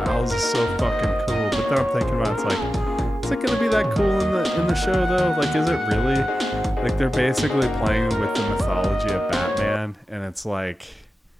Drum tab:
HH |x-x-x-x-x-x-x-x-|x-x-x-x-x-x-x-x-|x-x-x-x-x-x-x-x-|x-x-x-x-x-x-x-x-|
SD |----o-------o---|----o-------o---|----o-------o---|----o-------o---|
T2 |----------------|---------------o|----------------|----------------|
BD |o-----o-o-------|o-----o-o-------|o-----o-o-------|o-----o-o-------|

HH |x-x-x-x-x-x-x-x-|
SD |----o-------o---|
T2 |----------------|
BD |o-----o-o-------|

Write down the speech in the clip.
Owls is so fucking cool. But then I'm thinking about it's like, is it gonna be that cool in the in the show though? Like, is it really? Like they're basically playing with the mythology of Batman, and it's like